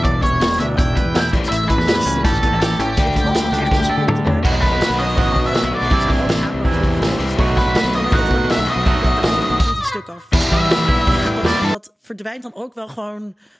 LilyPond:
<<
  \new Staff \with { instrumentName = "Lead electric guitar" } { \time 4/4 \key d \major \tempo 4 = 163 d''8 cis''4 e''8 g''4. r8 | e''8 b'4. a'4 a'8 g'8~ | g'2. r4 | \key b \phrygian r8 b'4 dis''4~ dis''16 e''8. d''8~ |
d''8 r2. r8 | r8 b'4 dis''8 fis''4 e''8 dis''8~ | dis''2. r4 | r8 e''2 g''8 d''8 a'8 | }
  \new Staff \with { instrumentName = "Transistor combo organ" } { \time 4/4 \key d \major r1 | r1 | r1 | \key b \phrygian r1 |
r1 | r1 | r1 | <g' b' e'' b''>1 | }
  \new Staff \with { instrumentName = "Clean electric guitar" } { \time 4/4 \key d \major <e d' e' b'>8 g8 g8 d'8 e'8 b'8 e'8 a,8 | a,8 e8 g8 cis'8 g'8 a'8 g'8 cis'8 | d8 g8 g8 d'8 g'8 a'8 g'8 d'8 | \key b \phrygian <b, dis fis b fis'>2 <b, dis fis b fis'>2 |
<c e g d' e'>2 <c e g d' e'>2 | <b, fis a dis' fis'>2 <b, fis a dis' fis'>2 | <b, fis a dis' fis'>2 r2 | e8 g8 b8 e'8 g8 e8 g8 e8 | }
  \new Staff \with { instrumentName = "Overdriven electric guitar" } { \clef bass \time 4/4 \key d \major <e, b,>8 <e, b,>8 <e, b,>8 <e, b,>8 <e, b,>8 <e, b,>8 <e, b,>8 <a, e g>8 | <a, e>8 <a, e>8 <a, e>8 <a, e>8 <a, e>8 <a, e>8 <a, e>8 <a, e>8 | <d a d'>8 <d a>8 <d a>8 <d a>8 <d a>8 <d a>8 <d a>8 <d a>8 | \key b \phrygian <b, fis b dis' fis'>2.~ <b, fis b dis' fis'>8 <b, fis b dis' fis'>8 |
<c e g c' g'>2.~ <c e g c' g'>8 <c e g c' g'>8 | <b, dis a b fis'>2.~ <b, dis a b fis'>8 <b, dis a b fis'>8 | <b, dis a b fis'>2 r2 | <e, b, e g b e'>4 <e g b e'>8 <e g b e'>4 <e g b e'>8 <e, b, e g b e'>4 | }
  \new Staff \with { instrumentName = "Fingered electric bass" } { \clef bass \time 4/4 \key d \major e,,8 r16 e,,8. d,8 e,,8 r16 e,8. a,,16 r16 | a,,8. e,8. cis,8 g,,8 r16 a,,8. a,,8 | d,8 r16 d,8. cis,8 d,8 r16 d8. d,16 r16 | \key b \phrygian b,,8. b,,16 r16 b,,8. a,,8 b,8. b,,16 r16 b,,16 |
c,8 c,16 r16 a,,8 r16 c,16 r16 e,8. a,,8 c,8 | b,,8. b,,16 r16 b,,8. a,,8 b,8. b,,16 r16 b,,16~ | b,,16 r16 b,,16 r16 a,,8 r16 b,,16 r2 | e,16 r16 e8. e16 b,,16 r16 b,,16 r16 a,16 r16 e,16 r16 g,16 r16 | }
  \new DrumStaff \with { instrumentName = "Drums" } \drummode { \time 4/4 <hh bd>8 <hh bd>8 <hh sn>8 hh8 <hh bd>8 <hh bd>8 <hh sn>16 sn16 <hh bd>8 | hh8 <hh bd>16 sn16 <hh sn>8 hh8 <hh bd>8 <hh bd>8 <hh sn>8 hh8 | <hh bd>8 <hh bd>8 <hh sn>8 hh8 <bd sn>4 toml8 tomfh8 | <cymc bd>8 <hho bd sn>8 <hho sn>8 hho8 <hho bd>8 <hho bd>8 <hho sn>8 hho8 |
<hho bd>8 <hho bd sn>8 <hho sn>8 hho8 <hho bd>8 <hho bd>8 <hho sn>8 hho8 | <hho bd>8 <hho bd sn>8 <hho sn>8 hho8 <hho bd>8 <hho bd>8 <hho sn>16 sn16 hho8 | <hho bd>8 <hho bd>8 <hho sn>8 hho8 <cymc bd>4 r4 | <cymc bd>8 <hho bd>8 <hho sn>8 <hho bd>8 <hho bd>8 hho8 <hho sn>8 hho8 | }
>>